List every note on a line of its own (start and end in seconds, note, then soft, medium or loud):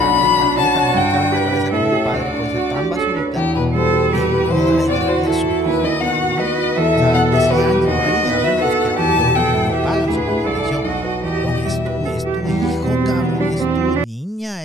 0.00 0.92 B1 medium
0.00 0.32 D4 medium
0.00 0.20 F#4 medium
0.00 0.57 B5 loud
0.21 0.60 D4 medium
0.21 0.51 F#4 soft
0.39 0.69 D4 soft
0.58 0.77 C#4 soft
0.58 1.34 F#4 medium
0.58 0.98 A5 medium
0.76 0.95 D4 soft
0.94 1.69 G2 medium
0.94 1.72 G5 medium
1.13 1.44 D4 soft
1.32 1.63 G4 soft
1.32 1.71 B4 medium
1.52 1.72 D4 soft
1.71 2.11 A2 medium
1.71 2.15 A4 medium
1.71 2.15 E5 medium
1.92 2.11 C#4 soft
1.92 2.11 G4 soft
2.13 3.33 D2 soft
2.13 2.51 F#4 soft
2.13 3.17 D5 medium
2.34 2.67 D4 soft
2.54 2.87 F#4 soft
2.54 2.74 F#4 medium
2.75 3.08 D4 soft
2.75 2.83 G4 medium
2.96 3.16 C#4 soft
2.96 3.15 A4 medium
3.16 3.36 D4 soft
3.16 3.24 B4 medium
3.36 4.47 E2 medium
3.36 3.54 G4 medium
3.56 3.86 B2 soft
3.56 3.63 B4 medium
3.74 4.05 G3 soft
3.74 4.14 A4 medium
3.74 4.11 C5 medium
3.93 4.24 G4 soft
4.12 4.43 G3 soft
4.12 4.51 G4 medium
4.12 4.52 B4 medium
4.32 4.51 G4 soft
4.50 5.62 E2 medium
4.50 4.88 E4 medium
4.50 4.88 C5 medium
4.71 5.01 E3 soft
4.88 5.19 C4 soft
4.88 5.28 F#4 medium
4.88 5.10 D5 medium
5.08 5.39 F#4 soft
5.08 5.25 C5 medium
5.26 6.02 E4 medium
5.26 5.64 A4 medium
5.26 5.58 A4 soft
5.47 5.65 F#4 soft
5.64 6.74 D#2 medium
5.64 5.86 B4 medium
5.82 6.13 D#3 soft
5.82 6.03 D#5 medium
6.01 6.32 B3 soft
6.01 6.40 F#4 medium
6.01 6.41 F#5 medium
6.21 6.51 F#4 soft
6.39 6.79 B4 medium
6.39 6.69 B4 soft
6.39 6.78 D#5 medium
6.58 6.77 F#4 soft
6.77 7.84 E2 medium
6.77 7.51 A4 medium
6.77 7.13 E5 medium
6.95 7.25 B2 soft
7.14 7.43 B3 soft
7.14 7.21 F#5 medium
7.32 7.62 G4 soft
7.32 7.52 E5 medium
7.50 7.87 G4 medium
7.50 7.86 B4 medium
7.50 7.80 B4 medium
7.70 7.88 G4 soft
7.87 8.95 D#2 medium
7.87 8.24 F#4 medium
7.87 8.45 D#5 medium
8.06 8.36 D#3 soft
8.25 8.54 B3 soft
8.25 8.60 B4 medium
8.44 8.73 F#4 soft
8.44 8.63 E5 medium
8.60 8.96 A4 medium
8.60 8.91 B4 soft
8.60 8.98 F#5 medium
8.79 8.98 F#4 soft
8.97 10.05 E2 medium
8.97 9.34 G4 medium
8.97 9.37 A5 medium
9.17 9.46 B2 soft
9.34 9.65 B3 soft
9.34 9.71 A4 medium
9.34 9.74 G5 medium
9.53 9.83 E4 soft
9.72 10.09 G4 medium
9.72 10.01 B4 soft
9.72 10.09 E5 medium
9.89 10.08 E4 soft
10.08 10.44 D2 soft
10.08 10.46 G#4 soft
10.08 10.47 B4 medium
10.27 10.43 E4 soft
10.27 10.44 G#4 soft
10.44 10.83 C2 soft
10.44 10.83 A4 medium
10.44 10.86 D5 medium
10.65 10.82 E4 soft
10.65 10.82 A4 soft
10.83 11.23 B1 soft
10.83 11.23 F#4 soft
10.83 11.23 D#5 medium
11.03 11.21 F#4 soft
11.03 11.22 B4 soft
11.23 12.41 E2 soft
11.23 11.60 G4 soft
11.23 11.67 D#5 medium
11.44 11.77 B2 soft
11.64 11.98 G3 soft
11.64 11.72 G4 soft
11.64 12.25 E5 soft
11.85 12.17 G4 soft
11.85 11.93 B4 soft
12.05 12.13 A4 soft
12.05 12.38 B4 soft
12.25 12.42 G4 soft
12.25 12.45 G4 soft
12.43 13.19 E2 soft
12.43 12.61 G3 medium
12.43 12.65 G4 medium
12.61 12.69 B3 medium
12.61 12.95 G4 soft
12.61 12.84 B4 medium
12.82 13.14 B2 soft
12.82 13.23 C4 medium
12.82 13.20 C5 soft
13.03 13.33 G3 soft
13.21 13.58 E2 soft
13.21 13.39 B3 medium
13.21 13.42 B4 soft
13.40 13.48 D4 medium
13.40 13.60 G4 soft
13.40 13.61 D5 medium
13.58 14.04 E2 soft
13.58 13.98 C4 medium
13.58 13.99 C5 medium
13.78 14.04 F#4 soft
13.96 14.04 E3 soft
13.96 14.04 D4 medium
13.96 14.04 D5 medium